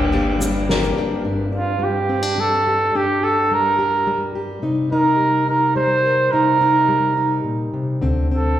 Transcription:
Already playing: G1 G2 D3 G3 A#3 D4 G4
0.12 G3 A#3 D4 G4, ride
0.39 G3 A#3 D4 G4, shaker
0.43 G3
0.69 G3 A#3 D4 G4 A#4, snare, ride
0.84 shaker
0.97 G3 A#3 D4 G4
1.24 G2 D4
1.52 D4 F4
1.79 G3
1.83 G4
2.09 C4
2.23 D4
2.38 G3 A4
2.67 G4
2.95 G2 D4 G4
3.23 G4 A4
3.52 G3 A#4
3.79 G4
4.07 G3
4.35 G4
4.62 C3 D#4
4.92 D#4 A#4
5.19 G3
5.48 D#4 A#4
5.76 G3 C5
6.06 A#4
6.31 C3 D#4 A#4
6.61 D#4
6.89 G3
7.17 D#4
7.44 A#2
7.73 C3
8.01 D2 D3 C4
8.31 C4 A4

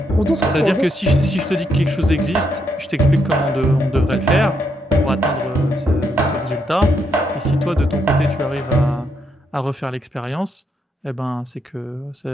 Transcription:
0.09 bombo low, djembe slap, djembe bass
0.26 cowbell, high conga
0.42 bombo rim, djembe slap, djembe tone, low conga
0.58 cowbell
0.74 cowbell, high conga
0.91 bombo rim
1.06 bombo low, cowbell, djembe tone, djembe bass, low conga
1.23 high conga
1.39 cowbell, djembe slap
1.55 cowbell
1.70 djembe slap, djembe tone, high conga, low conga
1.87 cowbell, djembe slap
2.03 bombo rim, bombo low, djembe bass
2.18 cowbell, djembe slap, high conga
2.35 bombo rim, djembe slap, djembe tone, high conga
2.51 cowbell, high conga
2.67 cowbell
2.84 djembe slap
2.99 bombo low, cowbell, djembe tone, djembe bass, low conga
3.16 high conga
3.31 bombo rim, cowbell, djembe slap
3.47 cowbell
3.63 djembe slap, djembe tone, high conga, low conga
3.80 cowbell, djembe slap
3.95 bombo rim, bombo low, djembe bass
4.12 cowbell, djembe slap, high conga
4.27 bombo rim, djembe slap, djembe tone, high conga, low conga
4.44 cowbell, high conga
4.60 cowbell
4.75 djembe slap
4.91 bombo low, cowbell, djembe tone, djembe bass, low conga
5.09 high conga
5.23 bombo rim, cowbell, djembe slap
5.40 cowbell
5.55 djembe slap, djembe tone, high conga, low conga
5.71 cowbell, djembe slap
5.86 bombo rim, bombo low, djembe bass
6.02 cowbell, djembe slap, high conga
6.18 bombo rim, djembe slap, high conga, djembe tone, low conga
6.35 cowbell, high conga
6.51 cowbell
6.67 djembe slap
6.81 bombo low, cowbell, djembe slap, djembe tone, low conga, djembe bass
6.98 high conga
7.14 bombo rim, cowbell, djembe slap, high conga
7.30 cowbell, high conga
7.45 high conga, djembe tone, low conga
7.61 cowbell, djembe slap, high conga
7.76 bombo rim, bombo low, djembe slap, djembe bass
7.93 cowbell, high conga, djembe bass
8.08 bombo rim, djembe bass, low conga
8.24 cowbell, high conga, djembe bass
8.40 bombo rim, cowbell, djembe slap, high conga
8.55 bombo rim, djembe slap
8.71 bombo low, cowbell, low conga, djembe bass

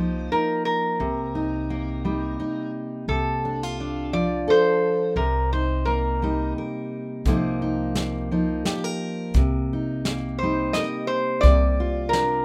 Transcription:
Already playing: C2 F3 A#3 D#4 C5
0.32 D#4 A#4
0.65 A#4
1.00 C2 C3
1.35 D#4
1.70 A#3
2.05 G3 D#4
2.40 D#4
3.08 C2 C3 A4
3.45 D4
3.63 F4
3.80 D4
4.13 F3 F4 D5
4.48 A4 C5
5.16 C2 C3 A#4
5.53 D#4 C5
5.85 A#3 A#4
6.22 G3 D#4
6.58 A#4
7.25 C2 C3 F3 A#3 D#4, kick, closed hi-hat
7.30 A#4
7.62 D#4
7.95 A#3, snare, closed hi-hat
8.31 F3 D#4
8.65 G4, snare, closed hi-hat
8.84 A#4
9.34 C2 C3, kick, closed hi-hat
9.73 D#4
10.05 A#3, snare, closed hi-hat
10.39 G3 C5
10.43 D#4
10.73 A#4 D#5, snare, closed hi-hat
11.07 C5
11.41 C2 C3 D5, kick, closed hi-hat
11.80 F4
12.09 A#4
12.13 D4, snare, closed hi-hat

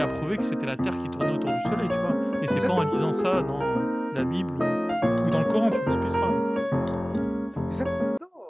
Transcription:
Already playing: C2 D#5
0.38 A#3 C4 D#4
0.79 F2
1.21 F3 A3 C#4 D#4 D#5
1.47 F5
1.65 A#1
1.90 C#5
2.07 G#3 A#3 C4 C#4
2.33 C#5
2.48 G2 B4
2.77 A4
2.92 G#3 B3 F4 G4
3.19 G#4
3.33 C2
3.60 A#4
3.75 A#3 C4 D#4
4.18 F2
4.59 F3 A3 C#4 D#4 D#5
4.89 F5
5.02 A#1 A#2 C#5
5.32 C#5
5.45 G#3 A#3 C#4
5.72 C5
5.87 F1 F2 A#4
6.14 A#4
6.28 G#3 A#3 C#4
6.56 C#5
6.72 F1 F2
7.13 G#3 A#3 C#4
7.56 F1
7.85 C#5
8.00 G#3 A#3 C#4

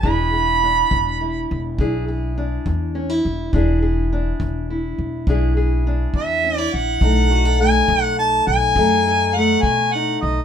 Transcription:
0.01 E1 E2 D4 E4 G#4 B5, kick
0.33 G#4
0.63 D4
0.91 E1 E2, kick
1.21 E4
1.51 E1
1.78 B1 E2 D4 E4 G#4, kick
2.08 G#4
2.38 D4
2.66 E2, kick
2.95 C#4
3.09 E4
3.25 E1
3.53 E1 E2 D4 E4 G#4, kick
3.82 G#4
4.13 D4
4.40 E1 E2, kick
4.70 E4
4.98 E1
5.27 B1 E2 D4 E4 G#4, kick
5.57 G#4
5.87 D4
6.14 E2 E5, kick
6.44 C#4
6.58 E4 D5
6.74 A#1 F#5
7.01 B1 B2 A3 D#4 A4, kick
7.31 F#4
7.45 A4
7.60 A3 G#5
7.88 B1 B2, kick
8.03 F#5
8.19 D#4 A5
8.47 B1 G#5
8.76 F#2 B2 A3 D#4 A4, kick
9.07 A4
9.34 A3 F#5
9.62 B2 G#5, kick
9.92 D#4 F#5
10.21 B1 D#5

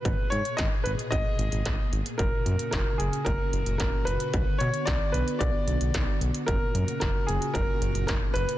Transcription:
Already playing: A#2 B4
0.05 G#1 B2 G#4, kick, closed hi-hat
0.30 G#2 C#5, closed hi-hat
0.45 closed hi-hat
0.57 G#1 D#5, kick, snare, closed hi-hat
0.84 G#1 B4, closed hi-hat
0.99 closed hi-hat
1.11 G#1 D#5, kick, closed hi-hat
1.39 G#1, closed hi-hat
1.52 G#1, closed hi-hat
1.66 G#1, kick, snare, closed hi-hat
1.92 G#1, closed hi-hat
2.06 closed hi-hat
2.18 F#1 C#3 F#4 A#4, kick, closed hi-hat
2.46 F#2, closed hi-hat
2.59 closed hi-hat
2.71 F#1 A#4, kick, snare, closed hi-hat
2.98 F#1 G#4, closed hi-hat
3.13 closed hi-hat
3.25 F#1 A#4, kick, closed hi-hat
3.53 F#1, closed hi-hat
3.66 F#1, closed hi-hat
3.78 F#1 A#4, kick, snare, closed hi-hat
4.05 F#1 B4, closed hi-hat
4.20 closed hi-hat
4.34 B1 D3 B3, kick, closed hi-hat
4.58 B2 C#5, closed hi-hat
4.74 closed hi-hat
4.86 B1 D5, kick, snare, closed hi-hat
5.12 B1 B4, closed hi-hat
5.28 closed hi-hat
5.39 B1 D5, kick, closed hi-hat
5.68 B1, closed hi-hat
5.81 B1, closed hi-hat
5.94 B1, kick, snare, closed hi-hat
6.21 B1, closed hi-hat
6.34 closed hi-hat
6.46 F#1 A#2 C#3 F#4 A#4, kick, closed hi-hat
6.75 F#2, closed hi-hat
6.88 closed hi-hat
7.00 F#1 A#4, kick, snare, closed hi-hat
7.27 F#1 G#4, closed hi-hat
7.42 closed hi-hat
7.54 F#1 A#4, kick, closed hi-hat
7.82 F#1, closed hi-hat
7.95 F#1, closed hi-hat
8.07 F#1 A#4, kick, snare, closed hi-hat
8.34 F#1 B4, closed hi-hat
8.49 closed hi-hat

